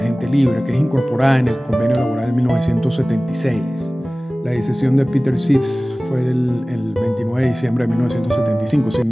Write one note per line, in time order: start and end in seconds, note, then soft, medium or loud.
0.00 0.93 F3 medium
0.00 0.46 A3 medium
0.00 0.97 A4 medium
0.00 0.43 D5 loud
0.23 0.97 C4 medium
0.46 0.97 A3 medium
0.46 0.95 C5 medium
0.72 0.97 G3 medium
0.97 1.98 D3 medium
0.97 1.45 B4 medium
1.22 1.72 A3 medium
1.47 1.97 D4 medium
1.47 1.72 A4 medium
1.73 2.50 A3 soft
1.73 1.97 D5 medium
1.97 2.23 D4 medium
1.97 2.47 F5 medium
2.24 2.50 C4 soft
2.49 4.01 E3 medium
2.49 5.03 E5 medium
2.77 4.05 A4 medium
3.02 3.52 A3 soft
3.28 4.05 C4 soft
3.54 4.05 A3 soft
3.80 4.05 G3 soft
4.05 5.51 E3 medium
4.30 5.55 G#4 soft
4.56 5.06 G#3 soft
4.81 5.54 B3 soft
5.07 5.55 G#3 soft
5.32 5.55 F3 soft
5.54 5.99 A2 medium
5.54 5.98 G4 medium
6.00 6.47 E3 soft
6.00 6.47 C4 soft
6.00 6.92 A4 medium
6.48 6.93 E3 soft
6.48 6.93 C4 soft
6.96 7.42 G#2 medium
6.96 7.42 B4 medium
7.43 7.88 E3 soft
7.43 7.88 B3 soft
7.43 8.07 E5 medium
7.89 8.28 E3 soft
7.89 8.28 B3 soft
8.10 8.30 C5 medium
8.30 8.72 A2 medium
8.30 8.92 D5 medium
8.73 9.02 E3 soft
8.73 9.02 A3 soft
8.94 9.02 B4 medium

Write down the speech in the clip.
agente libre, que es incorporada en el convenio laboral de 1976. La decisión de Peter Sitz fue el, 29 de diciembre de 1975.